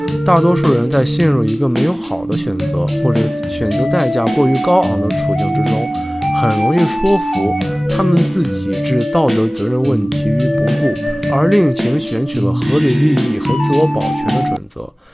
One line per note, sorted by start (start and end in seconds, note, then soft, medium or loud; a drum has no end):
0.08 0.42 D2 medium
0.08 1.17 A#4 medium
0.08 kick medium
0.08 closed hi-hat medium
0.36 0.61 E4 medium
0.36 closed hi-hat soft
0.51 0.73 D3 medium
0.64 1.14 D4 medium
0.64 snare medium
0.64 closed hi-hat medium
0.92 1.15 D2 medium
0.92 closed hi-hat medium
1.20 1.42 D2 medium
1.20 1.45 D4 medium
1.20 kick medium
1.20 closed hi-hat medium
1.47 1.98 E4 medium
1.47 closed hi-hat medium
1.76 snare medium
1.76 closed hi-hat medium
2.03 2.29 D4 medium
2.03 closed hi-hat medium
2.31 2.54 E3 medium
2.31 2.56 D4 medium
2.31 closed hi-hat medium
2.60 2.93 D2 medium
2.60 2.67 C#5 medium
2.60 kick medium
2.60 closed hi-hat medium
2.87 3.12 E4 medium
2.87 3.73 D5 medium
2.87 closed hi-hat medium
3.02 3.24 D3 medium
3.15 3.65 D4 medium
3.15 snare loud
3.15 closed hi-hat medium
3.43 3.66 E2 medium
3.43 kick medium
3.43 closed hi-hat soft
3.70 3.94 D2 medium
3.70 3.96 D4 medium
3.70 4.27 E5 medium
3.70 closed hi-hat medium
3.98 4.49 E4 medium
3.98 closed hi-hat medium
4.25 4.83 F#5 medium
4.25 snare medium
4.25 closed hi-hat medium
4.54 4.79 D4 medium
4.54 snare soft
4.54 closed hi-hat medium
4.81 5.05 F#2 medium
4.81 5.08 D4 medium
4.81 5.08 D5 medium
4.81 closed hi-hat medium
5.09 5.44 D2 medium
5.09 5.37 E5 medium
5.09 kick medium
5.09 closed hi-hat medium
5.35 5.63 E4 medium
5.35 6.19 F#5 medium
5.35 closed hi-hat medium
5.53 5.75 D3 medium
5.66 6.16 D4 medium
5.66 snare medium
5.66 closed hi-hat medium
5.94 6.17 E2 medium
5.94 closed hi-hat soft
6.20 6.45 D2 medium
6.20 6.47 D4 medium
6.20 6.78 G5 medium
6.20 kick medium
6.20 closed hi-hat medium
6.50 7.00 E4 medium
6.50 snare soft
6.50 closed hi-hat medium
6.77 7.34 A5 medium
6.77 snare medium
6.77 closed hi-hat medium
7.05 7.30 D4 medium
7.05 closed hi-hat medium
7.33 7.57 F#2 medium
7.33 7.58 D4 medium
7.33 7.62 F#5 medium
7.33 closed hi-hat soft
7.61 7.95 D2 loud
7.61 7.89 B4 medium
7.61 kick medium
7.61 closed hi-hat medium
7.89 8.14 E4 medium
7.89 8.15 C#5 medium
7.89 snare soft
7.89 closed hi-hat medium
8.04 8.26 D3 medium
8.16 8.66 D4 medium
8.16 8.74 B4 medium
8.16 snare medium
8.16 closed hi-hat medium
8.45 8.67 F#2 medium
8.45 kick medium
8.45 closed hi-hat medium
8.72 8.95 D2 medium
8.72 8.97 D4 medium
8.72 9.28 D5 medium
8.72 closed hi-hat medium
9.00 9.50 E4 medium
9.00 closed hi-hat medium
9.28 9.80 B4 medium
9.28 snare medium
9.28 closed hi-hat medium
9.56 9.81 D4 medium
9.56 closed hi-hat medium
9.83 10.07 A2 medium
9.83 10.09 D4 medium
9.83 closed hi-hat soft
10.12 10.45 D2 loud
10.12 12.30 D5 loud
10.12 kick medium
10.12 closed hi-hat medium
10.39 10.64 E4 medium
10.39 closed hi-hat soft
10.54 10.76 D3 medium
10.67 11.17 D4 medium
10.67 snare medium
10.67 closed hi-hat medium
10.96 11.18 A1 medium
10.96 closed hi-hat medium
11.22 11.45 D2 medium
11.22 11.47 D4 medium
11.22 kick loud
11.22 closed hi-hat medium
11.50 12.00 E4 medium
11.50 closed hi-hat medium
11.79 snare medium
11.79 closed hi-hat medium
12.06 12.31 D4 medium
12.06 closed hi-hat medium
12.33 12.56 B2 medium
12.33 12.59 D4 medium
12.33 closed hi-hat medium
12.60 12.73 D2 loud
12.60 14.57 A3 medium
12.60 14.57 B3 medium
12.60 14.57 E4 medium
12.60 13.11 F#4 medium
12.60 14.57 F#4 medium
12.60 kick medium
12.60 crash medium
12.89 13.12 D3 medium
12.89 closed hi-hat medium
13.17 13.42 D4 medium
13.17 snare medium
13.17 closed hi-hat medium
13.44 14.12 D3 medium
13.44 13.70 E4 medium
13.44 13.61 B5 medium
13.44 kick medium
13.44 closed hi-hat soft
13.60 14.01 A5 medium
13.72 13.97 D4 medium
13.72 closed hi-hat medium
14.00 14.50 D4 medium
14.00 14.16 G5 medium
14.00 snare soft
14.00 closed hi-hat medium
14.14 14.30 A5 medium
14.28 14.40 D2 medium
14.28 14.56 F#5 medium
14.28 snare medium
14.28 closed hi-hat medium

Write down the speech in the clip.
大多数人在陷入一个没有好的选择或者选择代价过于高昂的处境之中，很容易说服他们自己置道德责任问题于不顾，而另行选取了合理利益和自我保全的准则。